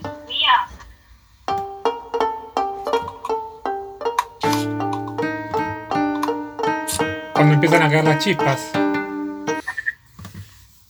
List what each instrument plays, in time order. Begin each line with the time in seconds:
Already playing: koto G3 D#4
0.04 shamisen D4
1.48 shamisen G4
1.85 shamisen A#4
2.14 shamisen A#4
2.20 shamisen A4
2.57 shamisen G4
2.87 shamisen D5
2.93 shamisen A#4
3.29 shamisen A4
3.65 shamisen G4
4.01 shamisen D5
4.05 shamisen A#4
4.43 koto A2 D4, shamisen A4
4.80 shamisen G4
5.18 koto D#4, shamisen A#4
5.54 shamisen A4
5.58 koto D#4
5.91 koto D4, shamisen G4
6.28 shamisen A#4
6.59 shamisen A#4
6.63 koto D#4, shamisen A4
6.99 koto D#4, shamisen A#4
7.36 koto D4, shamisen G4
7.67 shamisen A#4
7.72 shamisen A4
8.05 koto D#4, shamisen A#4
8.39 koto D#4, shamisen A4
8.74 koto G3 D4, shamisen G4
8.94 koto D4
9.47 koto D#4, shamisen A#4